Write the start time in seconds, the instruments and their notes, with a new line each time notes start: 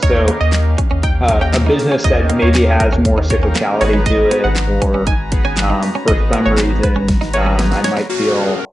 Already playing: pipe organ C#4 F5
0.02 sub bass D#2, pipe organ D#3 A#3 G4, analog polysynth A#3 C#4 D#4 G4 A#4, clean electric guitar D#4, synth pluck C#5, kick, closed hi-hat
0.15 muted clean electric guitar stroke
0.28 clean electric guitar A#3, closed hi-hat
0.40 sub bass D#2, synth pluck D#5
0.52 muted clean electric guitar stroke, snare, clap, closed hi-hat
0.78 clean electric guitar C#4, kick, closed hi-hat
0.91 sub bass D#2, clean electric guitar C#4
1.03 clean electric guitar D#4, synth pluck G5, kick, closed hi-hat
1.28 analog polysynth A#3 C#4 D#4 G4 A#4, muted clean electric guitar stroke, kick, closed hi-hat
1.41 clean electric guitar C#4, synth pluck G5
1.53 snare, clap, closed hi-hat
1.66 clean electric guitar D#4
1.79 muted clean electric guitar stroke, open hi-hat
1.92 clean electric guitar C#4
2.04 sub bass D#2, analog polysynth A#3 C#4 D#4 G4 A#4, clean electric guitar D#4, synth pluck D#5, kick, closed hi-hat
2.29 clean electric guitar A#3, closed hi-hat
2.42 sub bass D#2, synth pluck C#5, muted clean electric guitar stroke
2.54 clean electric guitar C#4, snare, clap, closed hi-hat
2.67 muted clean electric guitar stroke
2.80 synth pluck A#4, kick, closed hi-hat
2.93 sub bass D#2, clean electric guitar C#4
3.05 kick, closed hi-hat
3.18 clean electric guitar D#4
3.30 analog polysynth A#3 C#4 D#4 G4 A#4, synth pluck C#5, muted clean electric guitar stroke, kick, closed hi-hat
3.43 clean electric guitar C#4
3.55 clean electric guitar A#3, snare, clap, closed hi-hat
3.81 sub bass G#1, pipe organ G#3 D#4 F#4 B4 A#5, analog polysynth B3 D#4 F#4 G#4 B4, synth pluck C#5, muted clean electric guitar stroke, open hi-hat
3.93 clean electric guitar G#3
4.06 clean electric guitar G#3, synth pluck D#5, kick, closed hi-hat
4.19 muted clean electric guitar stroke
4.31 clean electric guitar B3, closed hi-hat
4.44 sub bass G#1, synth pluck F#5
4.55 muted clean electric guitar stroke, snare, clap, closed hi-hat
4.82 clean electric guitar C#4, kick, closed hi-hat
4.94 sub bass G#1, clean electric guitar C#4
5.07 clean electric guitar D#4, synth pluck G#5, kick, closed hi-hat
5.32 analog polysynth B3 D#4 F#4 G#4 B4, muted clean electric guitar stroke, kick, closed hi-hat
5.45 clean electric guitar C#4, synth pluck G#5
5.57 snare, clap, closed hi-hat
5.70 clean electric guitar D#4
5.83 muted clean electric guitar stroke, open hi-hat
5.95 clean electric guitar C#4
6.07 sub bass G#1, analog polysynth B3 D#4 F#4 G#4 B4, clean electric guitar D#4, synth pluck D#5, kick, closed hi-hat
6.33 clean electric guitar B3, closed hi-hat
6.46 sub bass G#1, synth pluck C#5, muted clean electric guitar stroke
6.57 clean electric guitar C#4, snare, clap, closed hi-hat
6.71 muted clean electric guitar stroke
6.83 synth pluck B4, kick, closed hi-hat
6.96 sub bass G#1, clean electric guitar C#4
7.08 kick, snare, closed hi-hat
7.21 clean electric guitar D#4, snare
7.33 analog polysynth B3 D#4 F#4 G#4 B4, synth pluck C#5, muted clean electric guitar stroke, closed hi-hat
7.46 clean electric guitar C#4
7.59 clean electric guitar B3, snare, closed hi-hat
7.72 snare
7.84 synth pluck C#5, muted clean electric guitar stroke, snare, closed hi-hat
7.97 clean electric guitar G#3, snare
8.09 analog polysynth A#3 C#4 F#4 F5, soft synth lead F#4, downlifter
8.47 soft synth lead G#4
8.60 soft synth lead A#4